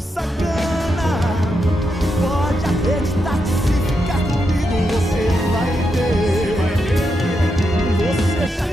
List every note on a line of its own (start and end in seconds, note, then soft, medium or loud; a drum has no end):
0.37 0.47 F2 medium
0.37 0.44 F2 soft
0.37 3.60 F3 medium
0.37 0.53 G#3 soft
0.37 0.53 D#4 soft
0.37 3.60 D#4 medium
0.37 3.60 G#4 medium
0.37 3.61 C5 medium
0.54 0.61 F2 soft
0.54 0.64 F3 soft
0.54 0.61 G#3 soft
0.54 0.61 D#4 soft
0.69 0.77 F2 soft
0.69 0.80 F3 medium
0.69 0.76 G#3 soft
0.69 0.76 D#4 soft
0.86 0.93 F2 soft
0.86 0.97 F2 medium
0.86 1.01 G#3 soft
0.86 1.01 D#4 soft
1.02 1.10 F2 soft
1.02 1.13 F2 soft
1.02 1.09 G#3 soft
1.02 1.09 D#4 soft
1.02 2.95 A#4 soft
1.02 2.95 A#5 soft
1.19 1.25 F2 soft
1.19 1.29 F2 medium
1.19 1.33 G#3 soft
1.19 1.33 D#4 soft
1.34 1.42 F2 soft
1.34 1.46 F2 soft
1.34 1.41 G#3 soft
1.34 1.41 D#4 soft
1.50 1.58 F2 soft
1.50 1.62 F3 soft
1.50 1.57 G#3 soft
1.50 1.57 D#4 soft
1.67 1.74 F2 soft
1.67 1.78 F2 medium
1.67 1.83 G#3 soft
1.67 1.82 D#4 medium
1.83 1.91 F2 soft
1.83 1.95 F3 soft
1.83 1.91 G#3 soft
1.83 1.90 D#4 soft
1.99 2.07 F2 medium
1.99 2.11 F2 medium
1.99 2.14 G#3 soft
1.99 2.14 D#4 soft
2.16 2.24 F2 soft
2.16 2.27 F3 soft
2.16 2.22 G#3 soft
2.16 2.22 D#4 soft
2.34 2.44 F2 soft
2.48 2.57 F2 medium
2.48 2.60 F2 medium
2.48 2.64 G#3 medium
2.48 2.64 D#4 medium
2.65 2.74 F2 soft
2.65 2.76 F3 medium
2.65 2.72 G#3 soft
2.65 2.72 D#4 soft
2.82 2.89 F2 medium
2.82 2.93 F2 medium
2.82 2.97 G#3 medium
2.82 2.97 D#4 medium
2.98 3.06 F2 soft
2.98 3.09 F2 soft
2.98 3.05 G#3 soft
2.98 3.05 D#4 soft
3.15 3.23 F2 soft
3.15 3.26 F3 soft
3.15 3.21 G#3 medium
3.15 3.22 D#4 soft
3.31 3.38 F2 medium
3.31 3.42 F2 medium
3.31 3.46 G#3 medium
3.31 3.47 D#4 medium
3.47 3.58 F2 medium
3.47 3.55 F2 soft
3.47 3.54 G#3 soft
3.47 3.54 D#4 soft
3.64 3.74 F2 medium
3.64 3.71 F2 soft
3.64 6.87 F3 medium
3.64 3.79 G#3 medium
3.64 3.79 D#4 soft
3.64 6.87 D#4 medium
3.64 6.87 G#4 medium
3.64 6.87 C5 medium
3.64 4.58 F5 medium
3.64 taiko medium
3.64 impact soft
3.80 3.90 F2 soft
3.96 4.04 F2 soft
3.96 4.03 F3 soft
3.96 4.07 F3 soft
3.96 4.03 C4 soft
4.13 4.23 F2 medium
4.13 4.20 F2 soft
4.13 4.28 G#3 soft
4.13 4.28 D#4 soft
4.29 4.39 F2 soft
4.29 4.37 F2 soft
4.29 4.36 D#3 soft
4.29 4.36 G#3 soft
4.46 4.56 F2 medium
4.46 4.53 F2 soft
4.46 4.61 G#3 soft
4.46 4.61 D#4 soft
4.62 4.72 F2 soft
4.62 6.54 F5 soft
4.62 4.94 G5 medium
4.79 4.86 F2 soft
4.79 4.85 F3 soft
4.79 4.88 F3 medium
4.79 4.85 C4 soft
4.94 5.02 F2 soft
4.94 5.05 F2 medium
4.94 5.10 G#3 soft
4.94 5.10 D#4 soft
4.94 5.27 G#5 soft
5.11 5.21 F2 soft
5.11 5.18 F2 soft
5.11 5.17 D#3 soft
5.11 5.17 G#3 soft
5.27 5.34 F2 medium
5.27 5.37 F2 medium
5.27 5.42 G#3 soft
5.27 5.42 D#4 soft
5.27 5.60 A#5 medium
5.43 5.50 F2 soft
5.43 5.53 F2 soft
5.43 5.50 D#3 soft
5.43 5.50 G#3 soft
5.60 5.67 F2 soft
5.60 5.70 F3 medium
5.60 5.67 F3 soft
5.60 5.67 C4 soft
5.60 6.58 G#5 medium
5.76 5.86 F2 medium
5.76 5.83 F2 soft
5.76 5.91 G#3 soft
5.76 5.91 D#4 soft
5.92 6.03 F2 soft
5.92 6.00 F2 soft
5.92 5.99 D#3 soft
5.92 5.99 G#3 soft
6.09 6.19 F2 medium
6.09 6.16 F2 soft
6.09 6.24 G#3 soft
6.09 6.24 D#4 soft
6.25 6.32 F2 soft
6.25 6.35 F2 medium
6.25 6.32 D#3 soft
6.25 6.32 G#3 soft
6.42 6.49 F2 soft
6.42 6.52 F2 soft
6.42 6.48 F3 soft
6.42 6.48 C4 soft
6.57 6.68 F2 medium
6.57 6.65 F2 soft
6.57 6.73 G#3 soft
6.57 6.73 D#4 soft
6.57 6.90 D#5 soft
6.74 6.84 F2 medium
6.74 6.81 F2 soft
6.74 6.80 D#3 soft
6.74 6.81 G#3 soft
6.90 6.97 F2 soft
6.90 7.00 F2 medium
6.90 8.47 F3 medium
6.90 7.06 G#3 soft
6.90 7.06 D#4 soft
6.90 8.47 D#4 medium
6.90 8.47 G#4 medium
6.90 8.47 C5 soft
6.90 8.47 F5 medium
7.07 7.17 F2 medium
7.23 7.30 F2 soft
7.23 7.33 F3 soft
7.23 7.30 F3 soft
7.23 7.30 C4 soft
7.39 7.49 F2 medium
7.39 7.46 F2 soft
7.39 7.55 G#3 soft
7.39 7.55 D#4 soft
7.56 7.66 F2 soft
7.56 7.63 F2 soft
7.56 7.63 D#3 soft
7.56 7.63 G#3 soft
7.72 7.82 F2 medium
7.72 7.79 F2 soft
7.72 7.88 G#3 soft
7.72 7.87 D#4 medium
7.89 7.98 F2 soft
8.05 8.12 F2 soft
8.05 8.14 F3 medium
8.05 8.12 F3 soft
8.05 8.12 C4 soft
8.21 8.31 F2 medium
8.21 8.29 F2 soft
8.21 8.37 G#3 soft
8.21 8.37 D#4 soft
8.37 8.47 F2 soft
8.37 8.44 F2 soft
8.37 8.45 D#3 soft
8.37 8.45 G#3 soft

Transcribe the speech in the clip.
sacana. Pode acreditar que se ficar comigo você vai ver. Vai ver, mulher. Você já